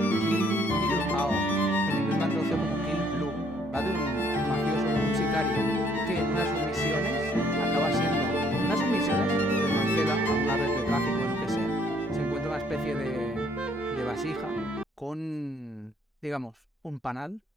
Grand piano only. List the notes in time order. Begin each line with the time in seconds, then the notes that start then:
Already playing: G2 A#3 G4 A#4
0.10 A2
0.31 A3
0.51 E4 G4
0.70 D2
0.90 A3
1.11 D4 F4
1.31 G2
1.51 G3
1.71 D4 G4
1.90 A2
2.12 G3
2.32 C#4 E4
2.52 D2
2.73 F4
2.93 F3
3.14 D4
3.34 C4
3.56 D4
3.75 D2 D3
3.96 A3 D4 F4
4.16 A3 D4 F4
4.36 D2 D3
4.56 A3 D4 F4
4.76 A3 D4 F4
4.96 C#2 C#3
5.17 A3 E4 A4
5.36 A3 E4 A4
5.56 C#2 C#3
5.77 A3 E4 A4
5.96 A3 E4 A4
6.16 D2 D3
6.36 A3 D4 A4
6.56 A3 D4 A4
6.76 D2 D3
6.96 A3 D4 A4
7.16 A3 D4 A4
7.35 F1 F2
7.55 A3 D4 A4
7.75 A3 D4 A4
7.94 F1 F2
8.14 A3 D4 A4
8.33 A3 D4 A4
8.53 F#1 F#2
8.72 C4 D4 A4
8.91 C4 D4 A4
9.11 G1 G2
9.31 A#3 G4 A#4
9.50 A#3 G4 A#4
9.70 A1 A2
9.89 A3 E4 G4
10.09 A3 E4
10.28 D2 D3
10.48 A3 D4 F4
10.68 A3 D4 F4
10.87 A#1 A#2
11.07 G3 D4 G4
11.27 G3 D4 G4
11.47 A1 A2
11.68 A3 C#4 E4
11.89 A3 C#4 E4
12.09 D2 D3
12.31 A3 D4 F4
12.51 A3 D4 F4
12.72 D2 D3
12.93 A3 D4 F4
13.15 A3 D4 F4
13.35 D2
13.55 A3
13.76 F4
13.96 A4
14.17 F4
14.36 D4
14.56 C#2
14.76 A3